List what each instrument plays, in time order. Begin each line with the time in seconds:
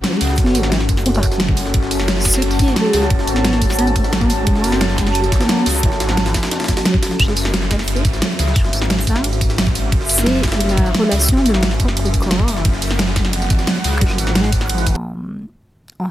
Already playing: analog synth pad C#4 F#4 A4 F#5
0.04 snare, closed hi-hat, ride
0.12 snare
0.21 detuned saw bass C#2, open hi-hat, ride, tambourine
0.29 snare
0.38 detuned saw bass F#1, kick, closed hi-hat, ride
0.46 snare
0.55 detuned saw bass G#1, closed hi-hat, ride, tambourine
0.63 snare
0.72 snare, closed hi-hat, ride
0.80 snare
0.89 detuned saw bass F#1, kick, closed hi-hat, ride, tambourine
0.97 snare
1.06 closed hi-hat, ride
1.14 tambourine
1.23 kick, closed hi-hat, ride, tambourine
1.31 snare, tambourine
1.40 snare, closed hi-hat, ride
1.49 kick
1.57 open hi-hat, ride, tambourine
1.66 snare
1.74 detuned saw bass F#1, analog synth pad A5, kick, closed hi-hat, ride
1.83 snare
1.91 closed hi-hat, open hi-hat, tambourine
2.00 snare
2.08 snare, closed hi-hat, ride
2.17 snare
2.25 kick, snare, closed hi-hat, ride, tambourine
2.34 snare, ride
2.42 closed hi-hat, ride
2.51 tambourine
2.59 detuned saw bass G#1, kick, closed hi-hat, ride, tambourine
2.68 snare, tambourine
2.76 snare, closed hi-hat, ride
2.85 snare
2.93 detuned saw bass C#2, open hi-hat, ride, tambourine
3.02 snare
3.10 detuned saw bass F#1, kick, closed hi-hat, ride
3.19 snare
3.27 detuned saw bass G#1, closed hi-hat, ride, tambourine
3.36 snare
3.44 snare, closed hi-hat, ride
3.53 snare
3.62 detuned saw bass G#1, kick, closed hi-hat, ride, tambourine
3.70 snare
3.79 closed hi-hat, ride
3.87 tambourine
3.96 kick, closed hi-hat, ride, tambourine
4.04 snare, tambourine
4.13 detuned saw bass G#1, snare, closed hi-hat, ride
4.21 kick, snare
4.30 open hi-hat, ride, tambourine
4.47 detuned saw bass F#1, kick, closed hi-hat, ride
4.55 snare
4.64 closed hi-hat, open hi-hat, tambourine
4.72 snare
4.81 snare, closed hi-hat, ride
4.90 snare
4.98 kick, snare, closed hi-hat, ride, tambourine
5.07 snare, ride
5.15 closed hi-hat, ride
5.24 tambourine
5.32 detuned saw bass G#1, kick, snare, closed hi-hat, ride, tambourine
5.41 snare, ride, tambourine
5.49 snare, closed hi-hat, ride
5.58 snare
5.66 detuned saw bass C#2, open hi-hat, ride, tambourine
5.75 snare
5.83 detuned saw bass F#1, kick, closed hi-hat, ride
5.92 snare
6.00 detuned saw bass G#1, snare, closed hi-hat, ride, tambourine
6.09 snare
6.17 snare, closed hi-hat, ride
6.26 snare, ride
6.34 kick, snare, closed hi-hat, ride, tambourine
6.43 snare, ride
6.51 snare, closed hi-hat, ride
6.60 snare, ride, tambourine
6.64 snare, ride
6.68 kick, snare, closed hi-hat, ride, tambourine
6.77 snare, ride, tambourine
6.85 snare, closed hi-hat, ride
6.94 kick, snare
7.03 snare, open hi-hat, ride, tambourine
7.11 snare
7.20 detuned saw bass F#1, analog synth pad E5, kick, closed hi-hat, ride
7.28 snare
7.37 closed hi-hat, open hi-hat, ride, tambourine
7.45 snare
7.54 snare, closed hi-hat, ride
7.62 snare
7.71 kick, snare, closed hi-hat, ride, tambourine
7.79 snare, ride
7.88 closed hi-hat, ride
7.96 tambourine
8.05 detuned saw bass G#1, kick, closed hi-hat, ride, tambourine
8.13 snare, tambourine
8.22 snare, closed hi-hat, ride
8.30 snare
8.39 detuned saw bass C#2, open hi-hat, ride, tambourine
8.47 snare
8.56 detuned saw bass F#1, kick, closed hi-hat, ride
8.65 snare
8.73 detuned saw bass G#1, closed hi-hat, ride, tambourine
8.82 snare
8.90 snare, closed hi-hat, ride
8.99 snare
9.07 detuned saw bass G#1, kick, closed hi-hat, ride, tambourine
9.16 snare
9.24 closed hi-hat, ride
9.33 tambourine
9.41 kick, closed hi-hat, ride, tambourine
9.50 snare, tambourine
9.58 detuned saw bass G#1, snare, closed hi-hat, ride
9.67 kick, snare
9.75 open hi-hat, ride, tambourine
9.92 detuned saw bass F#1, kick, closed hi-hat, ride
10.01 snare
10.09 closed hi-hat, open hi-hat, ride, tambourine
10.18 snare
10.26 snare, closed hi-hat, ride
10.35 snare
10.43 kick, snare, closed hi-hat, ride, tambourine
10.48 snare, ride
10.52 snare, ride
10.60 closed hi-hat, ride
10.69 tambourine
10.77 detuned saw bass G#1, kick, closed hi-hat, ride, tambourine
10.86 tambourine
10.94 snare, closed hi-hat, ride
11.03 snare
11.12 detuned saw bass C#2, open hi-hat, ride, tambourine
11.20 snare
11.29 detuned saw bass F#1, kick, closed hi-hat, ride
11.37 snare
11.46 detuned saw bass G#1, closed hi-hat, ride, tambourine
11.54 snare
11.63 snare, closed hi-hat, ride
11.71 snare
11.80 detuned saw bass F#1, kick, closed hi-hat, ride, tambourine
11.88 snare
11.97 closed hi-hat, ride
12.05 tambourine
12.14 kick, closed hi-hat, ride, tambourine
12.22 snare, tambourine
12.31 snare, closed hi-hat, ride
12.39 kick
12.48 open hi-hat, ride, tambourine
12.57 snare
12.65 detuned saw bass F#1, analog synth pad F#5, kick, closed hi-hat, ride
12.74 snare
12.82 closed hi-hat, open hi-hat, ride, tambourine
12.91 snare
12.99 snare, closed hi-hat, ride
13.08 snare
13.16 kick, snare, closed hi-hat, ride, tambourine
13.25 snare, ride
13.33 closed hi-hat, ride
13.42 tambourine
13.50 detuned saw bass G#1, kick, closed hi-hat, ride, tambourine
13.59 snare, tambourine
13.67 snare, closed hi-hat, ride
13.76 snare
13.84 detuned saw bass C#2, open hi-hat, ride, tambourine
13.93 snare
14.01 detuned saw bass F#1, kick, closed hi-hat, ride
14.10 snare
14.18 detuned saw bass G#1, closed hi-hat, ride, tambourine
14.27 snare
14.35 snare, closed hi-hat, ride
14.44 snare
14.52 detuned saw bass G#1, kick, closed hi-hat, ride, tambourine
14.61 snare
14.70 closed hi-hat, ride
14.78 tambourine
14.87 kick, closed hi-hat, ride, tambourine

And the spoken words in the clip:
collective, font partie de nous. Ce qui est le plus important pour moi quand je commence à me pencher sur le passé, pour dire les choses comme ça, c'est la relation de mon propre corps euh, que je veux mettre en